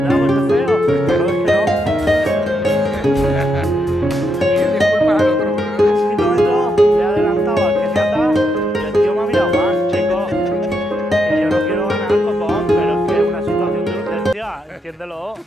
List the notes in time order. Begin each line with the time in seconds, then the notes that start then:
0.09 C#3 C#4 F4 C#5
0.29 G4
0.48 F3 F4 G#4
0.68 A4
0.87 C#3 C#4 A#4 C#5
1.07 F3 F4 G#4 C5
1.28 C#5
1.46 G#3 G#4 C5 D#5
1.67 F5
1.86 D#3 D#4 D#5 E5
2.07 D#5
2.25 G#3 G#4 C5 C#5
2.46 C5
2.64 G#3 G#4 C5 C#5
2.85 A#4
3.04 C#3 C#4 G#4 C#5
3.23 C#3 C#4 C#5
3.62 F3 F4 G#4
4.02 C#3 C#4 C#5
4.22 F3 F4 G#4
4.41 C#5
4.61 G#3 G#4 C5
4.80 D#5
5.00 D#3 D#4 D#5
5.19 C5
5.39 G#3 G#4 C5
5.58 A#4
5.78 G#3 G#4 C5
6.18 F3 F4 G4 F5
6.37 F3 F4 G#4 F5
6.77 G#3 G#4 C#5
7.16 F3 F4 F5
7.36 G#3 G#4 C#5
7.57 C#5
7.75 G#3 G#4 C5
7.96 D#5
8.15 D#3 D#4 D#5
8.35 C5
8.54 G#3 G#4 C5
8.75 A#4
8.93 G#3 G#4 C5
9.33 F3 F4 C5 F5
9.53 F3 F4 C#5 F5
9.92 G#3 G#4 C#5
10.32 F3 F4 F5
10.51 G#3 G#4 C#5
10.72 C#5
10.91 G#3 G#4 C5
11.11 D#5
11.30 D#3 D#4 D#5
11.51 C5
11.69 G#3 G#4 C5
11.90 A#4
12.09 G#3 G#4 C5
12.48 F3 F4 G4 F5
12.68 F3 F4 G#4 F5
13.08 G#3 G#4 C#5
13.47 F3 F4 F5
13.63 G#3 G4 G#4 C#5
13.86 A#4
14.06 G#3 G#4 C5
14.25 C5